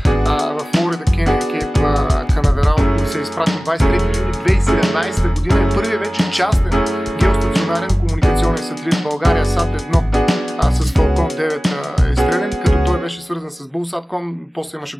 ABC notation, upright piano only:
X:1
M:4/4
L:1/16
Q:"Swing 16ths" 1/4=88
K:F#m
V:1 name="Upright piano"
[B,DFG]6 z [B,DFG]3 [B,DFG]4 z2 | [F,,A,CEG]4- [F,,A,CEG] z [F,,A,CEG]4- [F,,A,CEG] [F,,A,CEG]4 z | [F,,A,CEG]6 z [F,,A,CEG]3 [F,,A,CEG]4 z2 | [B,DFG]4- [B,DFG] z [B,DFG]4- [B,DFG] [B,DFG]4 z |
[B,CFG]6 z [B,CFG]3 [B,CFG]2 z4 |]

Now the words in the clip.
а, в Флорида, Кенеди Кейп, Канаверал се е изпрати на 23 юни 2017 година е първият вече частен геостационарен комуникационен сателит България САТ-1 а, с Falcon 9 а, е изстрелян, като той беше свързан с Bullsatcom, после имаше